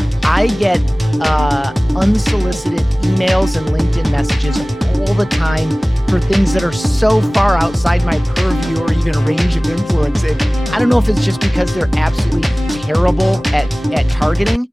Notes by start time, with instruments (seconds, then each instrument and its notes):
Already playing: analog synth pad E3 C4 G4 A4
0.11 acid bass A2, closed hi-hat
0.23 acid bass G2, kick, snare, clap, closed hi-hat, open hi-hat
0.37 acid bass C4, closed hi-hat, ride, high conga
0.49 acid bass C3, snare, open hi-hat, ride
0.62 acid bass A2, closed hi-hat
0.74 acid bass G2, kick, snare, closed hi-hat, ride, high conga
0.88 acid bass B2, closed hi-hat
1.00 acid bass A2, open hi-hat, ride
1.13 acid bass C3, closed hi-hat, high conga
1.25 acid bass G2, kick, snare, clap, closed hi-hat, ride
1.38 acid bass C4, closed hi-hat
1.51 acid bass A2, open hi-hat, ride, high conga
1.64 acid bass A2, closed hi-hat
1.76 acid bass A2, kick, closed hi-hat, ride
1.89 acid bass B2, closed hi-hat, high conga
2.01 acid bass A2, kick, snare, open hi-hat, ride
2.15 acid bass A2, snare, closed hi-hat
2.27 acid bass G2, kick, snare, clap, closed hi-hat, ride, high conga
2.40 acid bass C4, closed hi-hat
2.52 acid bass C3, open hi-hat, ride
2.66 acid bass A2, closed hi-hat, high conga
2.78 acid bass G2, kick, closed hi-hat, ride
2.91 acid bass B2, closed hi-hat
3.03 acid bass A2, snare, open hi-hat, ride, high conga
3.16 acid bass C3, closed hi-hat
3.29 acid bass G2, kick, snare, clap, closed hi-hat, ride
3.42 acid bass C4, closed hi-hat, high conga
3.54 acid bass A2, open hi-hat, ride
3.67 acid bass A2, kick, closed hi-hat
3.79 acid bass A2, kick, closed hi-hat, ride, high conga
3.93 acid bass B2, snare, closed hi-hat
4.05 acid bass A2, kick, snare, open hi-hat, ride
4.18 acid bass A2, closed hi-hat, high conga
4.30 acid bass G2, kick, snare, clap, closed hi-hat, open hi-hat
4.44 acid bass C4, closed hi-hat, ride
4.56 acid bass C3, snare, open hi-hat, ride, high conga
4.69 acid bass A2, closed hi-hat
4.81 acid bass G2, kick, snare, closed hi-hat, ride
4.94 acid bass B2, closed hi-hat, high conga
5.06 acid bass A2, open hi-hat, ride
5.20 acid bass C3, closed hi-hat
5.32 acid bass G2, kick, snare, clap, closed hi-hat, ride, high conga
5.45 acid bass C4, closed hi-hat
5.57 acid bass A2, open hi-hat, ride
5.71 acid bass A2, closed hi-hat, high conga
5.83 acid bass A2, kick, closed hi-hat, ride
5.96 acid bass B2, closed hi-hat
6.08 acid bass A2, kick, snare, open hi-hat, ride, high conga
6.22 acid bass A2, snare, closed hi-hat
6.34 acid bass G2, kick, snare, clap, closed hi-hat, ride
6.47 acid bass C4, closed hi-hat, high conga
6.59 acid bass C3, open hi-hat, ride
6.72 acid bass A2, closed hi-hat
6.84 acid bass G2, kick, closed hi-hat, high conga
6.98 acid bass B2, closed hi-hat
7.10 acid bass A2, snare, open hi-hat, ride
7.23 acid bass C3, closed hi-hat, high conga
7.35 acid bass G2, kick, snare, clap, closed hi-hat, ride
7.49 acid bass C4, closed hi-hat
7.61 acid bass A2, open hi-hat, ride, high conga
7.74 acid bass A2, kick, closed hi-hat
7.86 acid bass A2, analog synth pad C5, kick, closed hi-hat, ride
8.00 acid bass B2, snare, closed hi-hat
8.12 acid bass A2, kick, snare, open hi-hat, ride, high conga
8.25 acid bass A2, closed hi-hat
8.37 acid bass G2, kick, snare, clap, closed hi-hat, open hi-hat
8.50 acid bass C4, closed hi-hat, ride, high conga
8.62 acid bass C3, snare, open hi-hat, ride
8.76 acid bass A2, closed hi-hat
8.88 acid bass G2, kick, snare, closed hi-hat, ride, high conga
9.01 acid bass B2, closed hi-hat
9.13 acid bass A2, open hi-hat, ride
9.27 acid bass C3, closed hi-hat, high conga
9.39 acid bass G2, kick, snare, clap, closed hi-hat, ride
9.52 acid bass C4, closed hi-hat
9.64 acid bass A2, open hi-hat, ride, high conga
9.78 acid bass A2, closed hi-hat
9.90 acid bass A2, kick, closed hi-hat, ride
10.03 acid bass B2, closed hi-hat, high conga
10.15 acid bass A2, kick, snare, open hi-hat, ride
10.28 acid bass A2, snare, closed hi-hat
10.40 acid bass G2, kick, snare, clap, closed hi-hat, ride, high conga
10.54 acid bass C4, closed hi-hat
10.66 acid bass C3, open hi-hat, ride
10.79 acid bass A2, closed hi-hat, high conga
10.91 acid bass G2, kick, closed hi-hat, ride
11.05 acid bass B2, closed hi-hat
11.17 acid bass A2, snare, open hi-hat, ride, high conga
11.30 acid bass C3, closed hi-hat
11.42 acid bass G2, kick, snare, clap, closed hi-hat, ride
11.55 acid bass C4, closed hi-hat, high conga
11.67 acid bass A2, open hi-hat, ride
11.81 acid bass A2, kick, closed hi-hat
11.93 acid bass A2, kick, closed hi-hat, ride, high conga
12.06 acid bass B2, snare, closed hi-hat
12.18 acid bass A2, kick, snare, open hi-hat, ride
12.32 acid bass A2, closed hi-hat, high conga
12.44 acid bass G2, kick, snare, clap, closed hi-hat, open hi-hat
12.57 acid bass C4, closed hi-hat, ride
12.69 acid bass C3, snare, open hi-hat, ride, high conga
12.82 acid bass A2, closed hi-hat
12.94 acid bass G2, kick, snare, closed hi-hat, ride
13.08 acid bass B2, closed hi-hat, high conga
13.20 acid bass A2, snare, open hi-hat
13.33 acid bass C3, closed hi-hat
13.45 acid bass G2, kick, snare, clap, closed hi-hat, ride, high conga
13.59 acid bass C4, closed hi-hat
13.71 acid bass A2, open hi-hat, ride
13.84 acid bass A2, closed hi-hat, high conga
13.96 acid bass A2, kick, closed hi-hat, ride
14.09 acid bass B2, clap, closed hi-hat
14.22 acid bass A2, kick, snare, open hi-hat, ride, high conga
14.35 acid bass A2, snare, closed hi-hat
14.47 acid bass G2, kick, snare, clap, closed hi-hat, ride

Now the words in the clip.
I get uh, unsolicited emails and LinkedIn messages all the time for things that are so far outside my purview or even range of influence. And I don't know if it's just because they're absolutely terrible at at targeting.